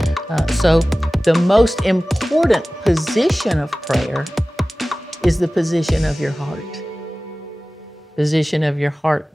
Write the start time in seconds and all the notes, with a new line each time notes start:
Already playing: D5
0.00 kick
0.03 D2, kick, closed hi-hat
0.17 percussion blips
0.38 A1, kick, closed hi-hat
0.49 snare, closed hi-hat
0.60 percussion blips
0.81 D2, closed hi-hat
0.92 kick, closed hi-hat
1.03 percussion blips
1.14 A1, kick
1.24 closed hi-hat
1.35 snare, closed hi-hat, percussion blips
1.57 B1 B4
1.68 closed hi-hat
1.78 kick, closed hi-hat, percussion blips
2.11 kick, closed hi-hat
2.16 closed hi-hat
2.22 snare, closed hi-hat, percussion blips
2.27 closed hi-hat
2.43 kick
2.54 closed hi-hat, percussion blips
2.65 closed hi-hat
2.86 kick
2.97 closed hi-hat, percussion blips
3.08 snare, closed hi-hat
3.30 kick
3.40 closed hi-hat, percussion blips
3.51 kick, closed hi-hat
3.73 percussion blips
3.83 closed hi-hat
3.87 closed hi-hat
3.91 snare, closed hi-hat
3.94 kick, snare, closed hi-hat
4.00 snare
4.02 snare
4.16 percussion blips
4.27 closed hi-hat
4.37 kick, closed hi-hat
4.59 kick, percussion blips
4.70 closed hi-hat
4.81 snare, closed hi-hat
4.91 percussion blips
5.13 closed hi-hat
5.24 G1 G3, kick, snare
5.30 F#4
5.37 A4
5.43 B4
5.89 G1, kick, crash